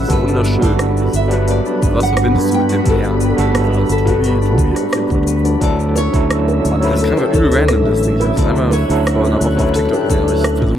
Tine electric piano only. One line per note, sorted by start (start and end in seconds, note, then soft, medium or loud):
0.00 0.12 D3 medium
0.00 0.12 F#3 medium
0.00 0.12 E4 medium
0.00 0.12 B4 loud
0.00 0.12 C#5 medium
0.08 0.57 G3 loud
0.08 0.57 B3 medium
0.08 0.57 D4 medium
0.08 0.58 F#4 medium
0.08 0.58 A4 loud
0.61 1.26 G3 medium
0.61 1.27 B3 medium
0.61 1.27 D4 medium
0.61 1.27 F#4 medium
0.61 1.27 A4 medium
1.28 2.82 F#3 medium
1.28 2.80 G3 medium
1.28 2.81 B3 medium
1.28 2.81 D4 medium
1.33 2.83 B4 loud
2.84 3.33 G3 loud
2.84 3.33 B3 medium
2.84 3.34 D4 medium
2.84 3.34 F#4 medium
2.84 3.34 A4 loud
3.37 4.02 G3 medium
3.37 4.02 B3 medium
3.37 4.03 D4 medium
3.37 4.03 F#4 medium
3.37 4.03 A4 medium
4.04 5.56 G3 medium
4.04 5.57 B3 medium
4.04 5.57 D4 medium
4.04 5.58 F#4 medium
4.10 5.59 B4 medium
5.60 6.09 F#3 loud
5.60 6.10 D4 medium
5.60 6.10 E4 medium
5.60 6.10 A4 loud
5.60 6.09 D5 medium
6.13 6.79 D3 medium
6.13 6.78 F#3 medium
6.13 6.79 E4 medium
6.13 6.79 A4 medium
6.13 6.78 C#5 medium
6.80 8.33 D3 medium
6.80 8.32 F#3 medium
6.80 8.33 C#5 medium
6.84 8.34 E4 medium
6.84 8.35 B4 medium
8.36 8.85 D3 medium
8.36 8.85 F#3 medium
8.36 8.86 E4 medium
8.36 8.86 A4 loud
8.36 8.85 D5 medium
8.88 9.54 D3 medium
8.88 9.54 F#3 medium
8.88 9.55 E4 medium
8.88 9.55 A4 medium
8.88 9.54 C#5 medium
9.56 10.75 D3 medium
9.56 10.75 F#3 medium
9.56 10.75 E4 medium
9.56 10.75 C#5 medium
9.61 10.75 B4 medium